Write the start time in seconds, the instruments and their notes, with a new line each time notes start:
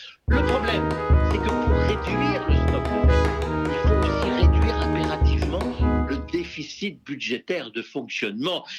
0.28 tuba G#1, davul low
0.32 trumpet G4 G#4 A#4 B4
0.40 trumpet B4
0.45 trumpet G#4
0.49 trumpet G#4, davul high
0.55 trumpet E4
0.59 davul high
0.68 tuba D#2, trumpet A#4, davul high
0.73 trumpet D#4
0.91 trumpet B4, davul high
0.96 trumpet G#4, davul high
1.09 tuba G#1, davul low
1.13 trumpet B4 D#5
1.20 davul high
1.31 trumpet A#4, davul high
1.35 trumpet D#4
1.41 davul high
1.49 euphonium G#3, french horn B3, davul high
1.66 tuba E1, davul low
1.70 trumpet G#4 B4
1.89 trumpet A#4, davul high
1.94 trumpet G4
1.98 davul high
2.07 tuba B1, trumpet E4 G#4, davul high
2.31 trumpet D#4 G4
2.39 davul high
2.46 tuba E1, trumpet E4, davul low
2.51 trumpet G#4
2.58 davul high
2.68 davul high
2.77 davul high
2.85 euphonium G#3, french horn B3, davul high
3.04 tuba G#1, davul low
3.08 trumpet G#4 B4
3.25 trumpet E4 G#4, davul high
3.34 davul high
3.42 tuba D#2, trumpet A#4, davul high
3.50 trumpet D#4
3.65 trumpet G#4 B4, davul high
3.74 davul high
3.84 tuba G#1, trumpet D#5, davul low
3.88 trumpet B4
3.94 davul high
4.03 trumpet D5, davul high
4.07 trumpet A#4
4.14 davul high
4.22 euphonium G#3, french horn B3, trumpet G4 A#4, davul high
4.42 tuba G#1, trumpet D#4 G#4, davul low
4.53 davul high
4.62 davul high
4.82 tuba D#2, davul high
4.93 davul high
5.04 davul high
5.14 davul high
5.21 tuba G#1, davul low
5.33 davul high
5.42 davul high
5.52 davul high
5.61 euphonium G#3, french horn B3, davul high
5.71 davul high
5.79 tuba G#1, euphonium G#3, french horn B3, trumpet G#4 B4, davul low